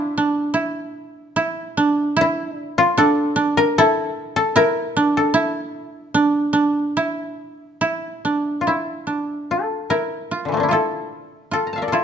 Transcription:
0.00 0.17 D4 medium
0.00 1.17 D4 medium
0.00 0.53 E4 medium
0.00 2.05 E4 medium
0.17 1.77 D4 medium
0.54 1.36 E4 medium
1.36 2.16 E4 medium
1.77 2.97 D4 medium
2.17 3.78 E4 medium
2.21 2.55 E4 medium
2.55 2.84 D4 medium
2.78 4.97 F4 medium
2.97 3.36 D4 medium
2.97 3.63 A4 medium
3.36 4.96 D4 medium
3.57 3.84 A#4 loud
3.78 4.55 E4 medium
3.78 4.36 A4 medium
4.36 4.62 A4 medium
4.56 5.33 E4 medium
4.56 5.23 A#4 loud
4.97 6.14 D4 medium
5.17 8.23 A4 medium
5.34 6.96 E4 medium
6.14 6.53 D4 medium
6.53 8.24 D4 medium
6.97 7.81 E4 medium
7.81 8.67 E4 medium
8.25 9.06 D4 medium
8.61 8.74 F4 soft
8.67 9.90 E4 soft
8.67 10.58 E4 soft
9.07 11.49 D4 soft
9.51 9.96 A4 medium
9.90 10.37 E4 soft
9.90 10.78 A#4 medium
10.31 10.77 F4 soft
10.45 10.69 D3 soft
10.45 10.63 E3 soft
10.52 10.69 F3 soft
10.52 11.73 A3 soft
10.57 10.78 A#3 soft
10.57 12.04 D4 soft
10.63 11.82 E4 soft
10.69 11.57 E4 soft
10.69 11.84 F4 soft
10.69 11.53 A4 medium
11.51 11.99 F4 soft
11.51 11.88 A4 medium
11.67 11.94 A#5 soft
11.73 12.04 F5 soft
11.73 11.88 A5 soft
11.78 11.98 E5 soft
11.82 12.04 A#4 soft
11.82 12.04 D5 soft
11.88 12.04 A4 soft
11.92 12.04 E4 soft
11.92 12.04 F4 soft

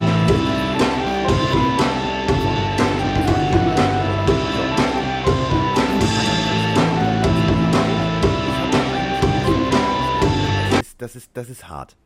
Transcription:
0.00 0.28 A2 medium
0.00 0.29 E3 medium
0.00 0.30 A3 medium
0.00 0.73 E4 loud
0.05 0.28 A1 loud
0.05 snare soft
0.28 0.73 C2 loud
0.28 0.75 C3 loud
0.28 kick loud
0.28 crash medium
0.33 0.58 G3 loud
0.33 0.53 C4 loud
0.54 0.81 C4 medium
0.59 0.79 G3 medium
0.74 1.28 C3 loud
0.74 1.03 A4 loud
0.79 1.02 C2 loud
0.79 1.06 G3 loud
0.79 1.01 C4 loud
0.79 snare loud
0.79 crash medium
1.00 1.26 C2 loud
1.00 1.52 C4 medium
1.00 1.28 G4 loud
1.07 1.56 G3 medium
1.24 1.51 C2 medium
1.24 1.53 C5 loud
1.29 kick loud
1.29 crash medium
1.52 1.76 C2 loud
1.52 1.81 C4 medium
1.52 1.79 B4 loud
1.52 kick medium
1.57 1.80 G3 medium
1.77 2.01 C2 loud
1.77 2.26 C3 medium
1.77 2.29 G3 medium
1.77 2.25 A4 loud
1.77 snare loud
1.77 crash medium
1.82 2.29 C4 medium
2.04 2.26 C2 loud
2.26 2.51 G1 loud
2.26 2.77 G2 medium
2.26 2.57 D3 loud
2.26 2.98 A4 loud
2.26 kick loud
2.26 crash medium
2.32 2.53 G3 loud
2.53 2.77 G1 medium
2.53 2.83 G3 medium
2.58 2.79 D3 medium
2.78 3.01 G1 loud
2.78 3.28 G2 medium
2.78 3.06 D3 loud
2.78 snare loud
2.78 crash medium
2.83 3.01 G3 loud
2.99 3.51 G3 medium
2.99 3.25 G4 medium
3.04 3.26 G1 medium
3.04 3.56 D3 medium
3.16 kick medium
3.24 3.50 G1 loud
3.24 3.73 F#4 medium
3.24 kick loud
3.24 crash medium
3.53 3.75 G1 medium
3.53 3.82 G3 medium
3.53 kick medium
3.57 3.79 D3 medium
3.74 4.25 G2 medium
3.74 4.02 F#4 medium
3.74 snare loud
3.74 crash medium
3.79 4.00 G1 medium
3.79 4.27 D3 medium
3.83 4.27 G3 medium
4.00 4.78 E4 loud
4.04 4.26 G1 medium
4.25 4.72 C2 loud
4.25 4.72 C3 medium
4.25 4.53 G3 loud
4.25 kick loud
4.25 crash medium
4.30 4.49 C4 loud
4.50 4.77 C4 medium
4.55 4.74 G3 medium
4.71 5.25 C3 loud
4.71 5.00 A4 loud
4.76 5.00 C2 medium
4.76 5.03 G3 loud
4.76 4.98 C4 loud
4.76 snare loud
4.76 crash medium
4.96 5.47 C4 medium
4.96 5.22 G4 medium
5.03 5.25 C2 medium
5.03 5.53 G3 medium
5.24 5.49 C2 loud
5.24 5.49 C5 loud
5.24 kick loud
5.24 crash medium
5.49 5.74 C2 loud
5.49 5.80 C4 medium
5.49 5.76 B4 medium
5.49 kick medium
5.54 5.78 G3 medium
5.74 6.00 C3 medium
5.74 6.21 A4 loud
5.74 snare loud
5.74 crash medium
5.79 6.01 C2 medium
5.79 6.01 G3 medium
5.79 6.01 C4 medium
6.01 6.23 A1 medium
6.01 6.27 E3 medium
6.01 6.29 A3 medium
6.01 kick loud
6.01 crash loud
6.06 6.23 A2 medium
6.22 6.72 A2 medium
6.22 7.01 A4 loud
6.22 crash medium
6.27 6.48 A1 loud
6.27 6.54 E3 loud
6.27 6.49 A3 loud
6.50 6.73 A1 medium
6.50 6.76 A3 medium
6.54 6.76 E3 medium
6.73 6.97 A1 medium
6.73 7.24 A2 loud
6.73 7.03 E3 loud
6.73 snare loud
6.73 crash medium
6.78 6.98 A3 loud
6.96 7.22 A1 loud
6.96 7.47 A3 medium
6.96 7.24 F#4 loud
7.03 7.52 E3 medium
7.22 7.47 A1 loud
7.22 7.72 E4 medium
7.22 kick loud
7.22 crash medium
7.48 7.71 A1 medium
7.48 7.77 A3 medium
7.48 kick medium
7.53 7.75 E3 medium
7.72 7.96 A1 loud
7.72 8.21 A2 medium
7.72 7.93 E4 medium
7.72 snare loud
7.72 crash medium
7.76 8.24 E3 medium
7.76 8.25 A3 medium
7.95 8.21 A1 loud
7.95 8.68 E4 loud
8.22 8.68 C2 loud
8.22 8.72 C3 loud
8.22 8.51 G3 loud
8.22 kick loud
8.22 crash medium
8.28 8.47 C4 loud
8.48 8.76 C4 medium
8.52 8.74 G3 medium
8.69 8.95 C2 loud
8.69 8.81 A4 medium
8.69 snare loud
8.69 crash medium
8.73 9.23 C3 loud
8.73 9.02 G3 loud
8.73 8.98 C4 loud
8.96 9.20 C2 medium
8.96 9.45 C4 medium
8.96 9.48 G4 loud
9.03 9.50 G3 medium
9.22 9.45 C2 loud
9.22 kick loud
9.22 crash medium
9.44 9.70 C2 medium
9.44 9.76 C4 medium
9.44 9.69 C5 medium
9.44 kick medium
9.51 9.73 G3 medium
9.70 9.93 C2 loud
9.70 10.19 C3 medium
9.70 10.21 G3 medium
9.70 10.23 B4 medium
9.70 snare loud
9.70 crash medium
9.77 10.23 C4 medium
9.99 10.20 C2 medium
10.19 10.44 G1 loud
10.19 10.70 G2 loud
10.19 10.50 D3 loud
10.19 10.67 A4 medium
10.19 kick loud
10.19 crash medium
10.25 10.45 G3 loud
10.46 10.69 G1 medium
10.46 10.75 G3 medium
10.52 10.73 D3 medium
10.70 10.81 G1 medium
10.70 10.81 G2 loud
10.70 10.81 G4 medium
10.70 snare loud
10.70 crash medium
10.74 10.81 D3 loud
10.74 10.81 G3 loud

